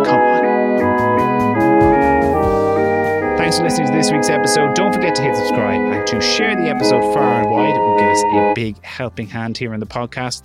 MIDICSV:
0, 0, Header, 1, 6, 480
1, 0, Start_track
1, 0, Key_signature, 5, "minor"
1, 0, Tempo, 747198
1, 39, Time_signature, 4, 2, 24, 8
1, 998, Tempo, 793651
1, 1478, Tempo, 864553
1, 1958, Tempo, 909091
1, 3398, Tempo, 865801
1, 3878, Tempo, 765306
1, 4976, End_track
2, 0, Start_track
2, 0, Title_t, "Flute"
2, 0, Program_c, 0, 73
2, 47, Note_on_c, 0, 80, 74
2, 348, Note_off_c, 0, 80, 0
2, 526, Note_on_c, 0, 83, 70
2, 1004, Note_on_c, 0, 80, 65
2, 1013, Note_off_c, 0, 83, 0
2, 1470, Note_on_c, 0, 79, 53
2, 1479, Note_off_c, 0, 80, 0
2, 1952, Note_off_c, 0, 79, 0
2, 1955, Note_on_c, 0, 79, 56
2, 2442, Note_on_c, 0, 80, 42
2, 2450, Note_off_c, 0, 79, 0
2, 3402, Note_off_c, 0, 80, 0
2, 3649, Note_on_c, 0, 78, 51
2, 3885, Note_on_c, 0, 80, 59
2, 3895, Note_off_c, 0, 78, 0
2, 4359, Note_on_c, 0, 82, 73
2, 4368, Note_off_c, 0, 80, 0
2, 4834, Note_on_c, 0, 80, 78
2, 4843, Note_off_c, 0, 82, 0
2, 4976, Note_off_c, 0, 80, 0
2, 4976, End_track
3, 0, Start_track
3, 0, Title_t, "Oboe"
3, 0, Program_c, 1, 68
3, 43, Note_on_c, 1, 68, 50
3, 282, Note_on_c, 1, 71, 43
3, 291, Note_off_c, 1, 68, 0
3, 518, Note_on_c, 1, 68, 47
3, 528, Note_off_c, 1, 71, 0
3, 757, Note_on_c, 1, 71, 42
3, 767, Note_off_c, 1, 68, 0
3, 985, Note_off_c, 1, 71, 0
3, 989, Note_on_c, 1, 68, 43
3, 1222, Note_on_c, 1, 70, 41
3, 1231, Note_off_c, 1, 68, 0
3, 1398, Note_off_c, 1, 70, 0
3, 1472, Note_on_c, 1, 67, 37
3, 1709, Note_on_c, 1, 70, 33
3, 1718, Note_off_c, 1, 67, 0
3, 1957, Note_off_c, 1, 70, 0
3, 1960, Note_on_c, 1, 68, 37
3, 2202, Note_on_c, 1, 71, 32
3, 2210, Note_off_c, 1, 68, 0
3, 2438, Note_off_c, 1, 71, 0
3, 2442, Note_on_c, 1, 68, 42
3, 2922, Note_on_c, 1, 71, 43
3, 2930, Note_off_c, 1, 68, 0
3, 3409, Note_on_c, 1, 68, 35
3, 3418, Note_off_c, 1, 71, 0
3, 3878, Note_off_c, 1, 68, 0
3, 3881, Note_on_c, 1, 71, 47
3, 3982, Note_off_c, 1, 71, 0
3, 4133, Note_on_c, 1, 71, 41
3, 4233, Note_off_c, 1, 71, 0
3, 4360, Note_on_c, 1, 71, 46
3, 4460, Note_off_c, 1, 71, 0
3, 4603, Note_on_c, 1, 71, 41
3, 4703, Note_off_c, 1, 71, 0
3, 4854, Note_on_c, 1, 71, 43
3, 4955, Note_off_c, 1, 71, 0
3, 4976, End_track
4, 0, Start_track
4, 0, Title_t, "Clarinet"
4, 0, Program_c, 2, 71
4, 41, Note_on_c, 2, 63, 49
4, 278, Note_on_c, 2, 59, 43
4, 287, Note_off_c, 2, 63, 0
4, 513, Note_on_c, 2, 63, 47
4, 523, Note_off_c, 2, 59, 0
4, 757, Note_on_c, 2, 59, 41
4, 767, Note_off_c, 2, 63, 0
4, 996, Note_off_c, 2, 59, 0
4, 1000, Note_on_c, 2, 64, 49
4, 1240, Note_on_c, 2, 61, 41
4, 1249, Note_off_c, 2, 64, 0
4, 1471, Note_off_c, 2, 61, 0
4, 1475, Note_on_c, 2, 63, 40
4, 1711, Note_on_c, 2, 67, 35
4, 1719, Note_off_c, 2, 63, 0
4, 1884, Note_off_c, 2, 67, 0
4, 1957, Note_on_c, 2, 63, 36
4, 2195, Note_on_c, 2, 59, 34
4, 2203, Note_off_c, 2, 63, 0
4, 2440, Note_on_c, 2, 63, 34
4, 2448, Note_off_c, 2, 59, 0
4, 2675, Note_on_c, 2, 59, 31
4, 2683, Note_off_c, 2, 63, 0
4, 2922, Note_off_c, 2, 59, 0
4, 2925, Note_on_c, 2, 63, 36
4, 3167, Note_on_c, 2, 59, 33
4, 3175, Note_off_c, 2, 63, 0
4, 3400, Note_on_c, 2, 63, 33
4, 3408, Note_off_c, 2, 59, 0
4, 3650, Note_on_c, 2, 59, 30
4, 3659, Note_off_c, 2, 63, 0
4, 3882, Note_off_c, 2, 59, 0
4, 3884, Note_on_c, 2, 63, 46
4, 3985, Note_off_c, 2, 63, 0
4, 4127, Note_on_c, 2, 63, 44
4, 4227, Note_off_c, 2, 63, 0
4, 4354, Note_on_c, 2, 63, 41
4, 4455, Note_off_c, 2, 63, 0
4, 4593, Note_on_c, 2, 63, 42
4, 4693, Note_off_c, 2, 63, 0
4, 4834, Note_on_c, 2, 63, 48
4, 4934, Note_off_c, 2, 63, 0
4, 4976, End_track
5, 0, Start_track
5, 0, Title_t, "French horn"
5, 0, Program_c, 3, 60
5, 40, Note_on_c, 3, 59, 46
5, 279, Note_on_c, 3, 56, 48
5, 289, Note_off_c, 3, 59, 0
5, 527, Note_on_c, 3, 59, 41
5, 537, Note_off_c, 3, 56, 0
5, 756, Note_on_c, 3, 56, 39
5, 766, Note_off_c, 3, 59, 0
5, 994, Note_off_c, 3, 56, 0
5, 998, Note_on_c, 3, 56, 43
5, 1239, Note_on_c, 3, 58, 38
5, 1248, Note_off_c, 3, 56, 0
5, 1479, Note_off_c, 3, 58, 0
5, 1483, Note_on_c, 3, 55, 41
5, 1719, Note_on_c, 3, 58, 35
5, 1727, Note_off_c, 3, 55, 0
5, 1888, Note_off_c, 3, 58, 0
5, 1959, Note_on_c, 3, 59, 34
5, 2205, Note_on_c, 3, 56, 33
5, 2213, Note_off_c, 3, 59, 0
5, 2446, Note_on_c, 3, 59, 31
5, 2454, Note_off_c, 3, 56, 0
5, 2688, Note_on_c, 3, 56, 29
5, 2696, Note_off_c, 3, 59, 0
5, 2927, Note_off_c, 3, 56, 0
5, 2930, Note_on_c, 3, 59, 31
5, 3174, Note_on_c, 3, 56, 30
5, 3182, Note_off_c, 3, 59, 0
5, 3407, Note_on_c, 3, 59, 34
5, 3415, Note_off_c, 3, 56, 0
5, 3654, Note_on_c, 3, 56, 29
5, 3662, Note_off_c, 3, 59, 0
5, 3871, Note_off_c, 3, 56, 0
5, 3875, Note_on_c, 3, 56, 42
5, 3975, Note_off_c, 3, 56, 0
5, 4113, Note_on_c, 3, 56, 41
5, 4214, Note_off_c, 3, 56, 0
5, 4354, Note_on_c, 3, 56, 38
5, 4454, Note_off_c, 3, 56, 0
5, 4592, Note_on_c, 3, 56, 40
5, 4692, Note_off_c, 3, 56, 0
5, 4829, Note_on_c, 3, 56, 44
5, 4929, Note_off_c, 3, 56, 0
5, 4976, End_track
6, 0, Start_track
6, 0, Title_t, "Bassoon"
6, 0, Program_c, 4, 70
6, 34, Note_on_c, 4, 47, 60
6, 808, Note_off_c, 4, 47, 0
6, 998, Note_on_c, 4, 49, 51
6, 1477, Note_on_c, 4, 51, 44
6, 1485, Note_off_c, 4, 49, 0
6, 1950, Note_off_c, 4, 51, 0
6, 1954, Note_on_c, 4, 44, 39
6, 3669, Note_off_c, 4, 44, 0
6, 3873, Note_on_c, 4, 44, 56
6, 4300, Note_off_c, 4, 44, 0
6, 4353, Note_on_c, 4, 44, 55
6, 4779, Note_off_c, 4, 44, 0
6, 4839, Note_on_c, 4, 44, 58
6, 4976, Note_off_c, 4, 44, 0
6, 4976, End_track
0, 0, End_of_file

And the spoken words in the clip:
Come on. Thanks for listening to this week's episode. Don't forget to hit subscribe and to share the episode far and wide. It would give us a big helping hand here in the podcast.